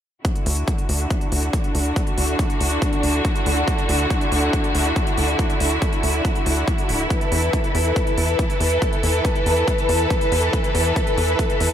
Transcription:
0.25 7.06 D3 medium
0.25 7.06 D4 medium
0.25 11.74 E4 medium
0.25 7.06 F#4 medium
0.25 kick loud
0.25 closed hi-hat medium
0.36 closed hi-hat soft
0.46 0.64 D2 loud
0.46 open hi-hat loud
0.57 closed hi-hat soft
0.68 kick loud
0.68 closed hi-hat medium
0.78 closed hi-hat soft
0.89 1.07 D2 medium
0.89 open hi-hat medium
1.00 closed hi-hat soft
1.10 kick loud
1.10 closed hi-hat medium
1.21 closed hi-hat soft
1.32 1.50 D2 medium
1.32 open hi-hat loud
1.43 closed hi-hat soft
1.53 kick loud
1.53 closed hi-hat medium
1.64 closed hi-hat soft
1.75 1.93 D2 loud
1.75 open hi-hat medium
1.85 closed hi-hat soft
1.96 kick loud
1.96 closed hi-hat medium
2.07 closed hi-hat soft
2.18 2.36 D2 medium
2.18 open hi-hat loud
2.28 closed hi-hat soft
2.39 kick loud
2.39 closed hi-hat medium
2.50 closed hi-hat soft
2.60 2.78 D2 medium
2.60 open hi-hat medium
2.71 closed hi-hat soft
2.82 kick loud
2.82 closed hi-hat medium
2.93 closed hi-hat soft
3.03 3.21 D2 medium
3.03 open hi-hat loud
3.14 closed hi-hat soft
3.25 kick loud
3.25 closed hi-hat medium
3.35 closed hi-hat soft
3.46 3.64 D2 loud
3.46 open hi-hat medium
3.57 closed hi-hat soft
3.68 kick loud
3.68 closed hi-hat medium
3.78 closed hi-hat soft
3.89 4.07 D2 loud
3.89 open hi-hat loud
4.00 closed hi-hat soft
4.10 kick loud
4.10 closed hi-hat medium
4.21 closed hi-hat soft
4.32 4.50 D2 medium
4.32 open hi-hat medium
4.53 kick loud
4.53 closed hi-hat medium
4.64 closed hi-hat soft
4.75 4.93 D2 medium
4.75 open hi-hat loud
4.85 closed hi-hat soft
4.96 kick loud
4.96 closed hi-hat medium
5.07 closed hi-hat soft
5.18 5.36 D2 loud
5.18 open hi-hat medium
5.28 closed hi-hat soft
5.39 kick loud
5.39 closed hi-hat medium
5.50 closed hi-hat soft
5.60 5.78 D2 loud
5.60 open hi-hat loud
5.71 closed hi-hat soft
5.82 kick loud
5.82 closed hi-hat medium
5.93 closed hi-hat soft
6.03 6.21 D2 medium
6.03 open hi-hat loud
6.14 closed hi-hat soft
6.25 kick loud
6.25 closed hi-hat medium
6.35 closed hi-hat soft
6.46 6.64 D2 medium
6.46 open hi-hat loud
6.57 closed hi-hat soft
6.68 kick loud
6.68 closed hi-hat medium
6.78 closed hi-hat soft
6.89 7.07 D1 medium
6.89 open hi-hat medium
7.00 closed hi-hat soft
7.10 11.74 E3 medium
7.10 11.74 A4 medium
7.10 11.74 B4 medium
7.10 kick loud
7.10 closed hi-hat medium
7.21 closed hi-hat soft
7.32 7.50 E2 loud
7.32 open hi-hat loud
7.43 closed hi-hat soft
7.53 kick loud
7.53 closed hi-hat medium
7.64 closed hi-hat soft
7.75 7.93 E2 medium
7.75 open hi-hat medium
7.85 closed hi-hat soft
7.96 kick loud
7.96 closed hi-hat medium
8.07 closed hi-hat soft
8.18 8.36 E2 medium
8.18 open hi-hat loud
8.28 closed hi-hat soft
8.39 kick loud
8.39 closed hi-hat medium
8.50 closed hi-hat soft
8.60 8.78 E2 loud
8.60 open hi-hat medium
8.71 closed hi-hat soft
8.82 kick loud
8.82 closed hi-hat medium
8.93 closed hi-hat soft
9.03 9.21 E2 loud
9.03 open hi-hat loud
9.14 closed hi-hat soft
9.25 kick loud
9.25 closed hi-hat medium
9.35 closed hi-hat soft
9.46 9.64 E2 loud
9.46 open hi-hat medium
9.57 closed hi-hat soft
9.68 kick loud
9.68 closed hi-hat medium
9.78 closed hi-hat soft
9.89 10.07 E2 medium
9.89 open hi-hat loud
10.10 kick loud
10.10 closed hi-hat medium
10.21 closed hi-hat soft
10.32 10.50 E2 loud
10.32 open hi-hat medium
10.43 closed hi-hat soft
10.53 kick loud
10.53 closed hi-hat medium
10.64 closed hi-hat soft
10.75 10.93 E2 loud
10.75 open hi-hat loud
10.85 closed hi-hat soft
10.96 kick loud
10.96 closed hi-hat medium
11.07 closed hi-hat soft
11.18 11.36 E2 medium
11.18 open hi-hat medium
11.28 closed hi-hat soft
11.39 kick loud
11.39 closed hi-hat medium
11.50 closed hi-hat soft
11.60 11.74 E2 medium
11.60 open hi-hat loud

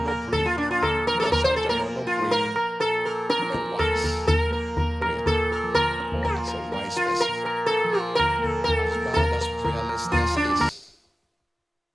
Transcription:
0.00 0.57 A#2 medium
0.00 1.13 F3 medium
0.00 1.70 A#3 medium
0.07 0.30 A#4 soft
0.07 tabla na medium
0.33 0.45 A4 medium
0.33 tabla tin medium
0.33 tabla ge medium
0.46 0.57 F4 medium
0.57 2.83 A#2 medium
0.57 0.70 D4 medium
0.71 0.83 F4 medium
0.83 1.07 A4 medium
0.83 tabla na medium
0.83 tabla ge medium
1.07 1.19 A#4 medium
1.07 tabla te medium
1.14 3.38 F3 medium
1.20 1.23 A4 medium
1.20 1.25 A#4 medium
1.25 1.32 A4 medium
1.32 1.43 A#4 medium
1.32 tabla tin medium
1.32 tabla ge medium
1.44 1.56 C5 medium
1.56 1.69 A4 medium
1.69 2.26 A#3 medium
1.69 1.80 A#4 medium
1.82 tabla tin medium
2.07 2.32 F4 medium
2.26 3.94 A#3 medium
2.31 2.55 A#4 medium
2.31 tabla tin medium
2.56 2.79 A#4 soft
2.56 tabla na medium
2.80 5.05 A#2 medium
2.80 3.29 A4 medium
2.80 tabla tin medium
3.05 3.28 A#4 soft
3.30 3.79 A#4 medium
3.30 tabla te medium
3.38 5.62 F3 soft
3.42 tabla te medium
3.54 tabla ke medium
3.66 tabla te medium
3.79 4.27 A4 medium
3.79 tabla na medium
3.79 tabla ge medium
3.94 4.51 A#3 medium
4.04 4.26 A#4 soft
4.04 tabla ge soft
4.27 4.51 A#4 medium
4.27 tabla tin medium
4.27 tabla ge medium
4.51 6.18 A#3 medium
4.51 4.75 A#4 soft
4.77 5.00 A#4 soft
4.77 tabla tin medium
4.77 tabla ge medium
5.01 5.24 A#4 soft
5.01 tabla na medium
5.06 7.28 A#2 soft
5.26 5.74 A4 medium
5.26 tabla tin medium
5.26 tabla ge medium
5.52 5.73 A#4 soft
5.62 7.83 F3 soft
5.75 6.25 A#4 loud
5.75 tabla na medium
5.75 tabla ge medium
6.00 tabla te medium
6.12 tabla ge soft
6.18 6.73 A#3 medium
6.25 6.70 F4 medium
6.25 tabla tin medium
6.25 tabla ge medium
6.48 6.71 A#4 soft
6.72 8.38 A#3 medium
6.72 6.95 A#4 soft
6.72 tabla tin medium
6.96 7.22 F4 medium
7.20 7.44 A#4 medium
7.20 tabla tin medium
7.28 9.49 A#2 medium
7.45 7.66 A#4 soft
7.45 tabla na medium
7.66 8.02 A4 medium
7.71 tabla tin medium
7.84 10.04 F3 medium
7.93 8.14 A#4 soft
8.02 8.15 F4 medium
8.15 8.45 A#4 medium
8.20 tabla na medium
8.20 tabla ge medium
8.38 8.95 A#3 medium
8.44 8.64 A4 medium
8.44 tabla ge medium
8.64 8.75 A#4 medium
8.68 tabla tin medium
8.68 tabla ge medium
8.75 9.13 A4 medium
8.91 9.13 A#4 soft
8.95 10.59 A#3 medium
9.14 9.40 A#4 medium
9.14 tabla tin loud
9.14 tabla ge medium
9.41 9.63 A#4 soft
9.49 10.69 A#2 medium
9.65 9.87 A#4 soft
9.65 tabla tin medium
9.65 tabla ge medium
9.89 tabla na medium
10.04 10.69 F3 medium
10.12 10.36 F4 medium
10.12 tabla tin medium
10.12 tabla ge medium
10.36 10.69 D4 medium
10.59 10.69 A#3 medium
10.59 10.69 A#4 soft
10.59 tabla na medium
10.59 tabla ge medium

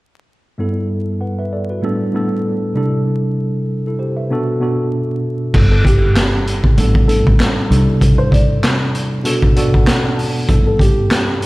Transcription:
0.58 1.76 G2 medium
0.58 1.76 G3 medium
0.58 1.77 B3 medium
0.58 1.77 E4 medium
0.58 1.22 A4 medium
1.21 1.38 B4 medium
1.21 1.37 F#5 medium
1.39 1.52 B4 medium
1.39 1.51 E5 medium
1.53 1.69 A4 medium
1.53 1.69 D5 medium
1.70 1.99 F#4 medium
1.70 1.99 B4 medium
1.82 2.12 A2 medium
1.82 2.12 G3 medium
1.82 2.12 B3 medium
1.82 2.13 D4 medium
1.82 2.13 A4 loud
2.13 2.75 A2 medium
2.13 2.74 G3 medium
2.13 2.76 B3 medium
2.13 2.74 D4 medium
2.13 2.76 A4 loud
2.74 3.92 C3 medium
2.74 3.93 G3 medium
2.74 3.93 D4 medium
2.74 3.38 E4 medium
2.74 3.38 A4 medium
3.87 4.00 E4 medium
3.87 3.99 A4 medium
3.99 4.16 G4 medium
3.99 4.16 C5 medium
4.16 4.46 B4 soft
4.16 4.46 E5 medium
4.30 4.59 B2 medium
4.30 4.60 B3 medium
4.30 4.60 D4 medium
4.30 4.60 F#4 medium
4.30 4.61 A4 loud
4.60 5.49 B2 medium
4.60 5.49 B3 medium
4.60 5.49 D4 medium
4.60 5.50 F#4 medium
4.60 5.50 A4 medium
5.53 6.74 G1 loud
5.53 6.71 G2 medium
5.53 6.71 G3 medium
5.53 6.72 B3 medium
5.53 6.72 E4 medium
5.53 6.72 A4 medium
5.53 kick loud
5.53 crash medium
5.71 5.83 A4 medium
5.85 6.74 G4 medium
5.85 kick medium
5.85 closed hi-hat medium
6.16 snare loud
6.16 clap medium
6.16 closed hi-hat medium
6.47 closed hi-hat medium
6.64 kick medium
6.77 7.21 A1 loud
6.77 7.05 A2 medium
6.77 7.05 G3 medium
6.77 7.06 B3 medium
6.77 7.07 D4 medium
6.77 7.07 A4 loud
6.77 closed hi-hat medium
6.95 kick medium
7.06 7.69 A2 medium
7.06 7.69 G3 medium
7.06 7.70 B3 medium
7.06 7.70 D4 medium
7.06 7.24 A4 medium
7.06 7.70 A4 medium
7.06 closed hi-hat medium
7.27 7.39 A1 medium
7.27 kick medium
7.40 snare loud
7.40 clap medium
7.40 closed hi-hat medium
7.70 7.86 C2 medium
7.70 8.87 C3 medium
7.70 8.88 G3 medium
7.70 8.88 D4 medium
7.70 7.78 D#4 medium
7.70 8.89 A4 medium
7.70 closed hi-hat medium
7.78 8.92 E4 medium
8.01 kick loud
8.01 closed hi-hat loud
8.18 8.31 C5 medium
8.31 10.00 D5 medium
8.31 kick medium
8.31 closed hi-hat medium
8.63 snare loud
8.63 clap medium
8.63 closed hi-hat medium
8.95 closed hi-hat medium
9.23 9.54 B2 medium
9.23 9.54 B3 medium
9.23 9.54 D4 loud
9.23 9.55 F#4 medium
9.23 9.55 A4 loud
9.23 closed hi-hat medium
9.42 kick medium
9.56 10.44 B2 medium
9.56 10.44 B3 medium
9.56 10.45 D4 medium
9.56 10.45 F#4 medium
9.56 10.45 A4 loud
9.56 9.73 D5 medium
9.56 closed hi-hat medium
9.73 9.85 F#5 medium
9.73 kick medium
9.87 10.16 F#5 medium
9.87 snare loud
9.87 clap medium
9.87 closed hi-hat loud
10.18 10.47 A5 medium
10.18 open hi-hat soft
10.48 11.45 G2 medium
10.48 11.45 G3 medium
10.48 11.45 B3 medium
10.48 11.45 E4 medium
10.48 11.45 A4 medium
10.48 kick loud
10.48 closed hi-hat loud
10.67 10.79 A4 medium
10.79 11.45 G4 medium
10.79 kick medium
10.79 closed hi-hat medium
11.11 snare loud
11.11 clap medium
11.11 closed hi-hat medium

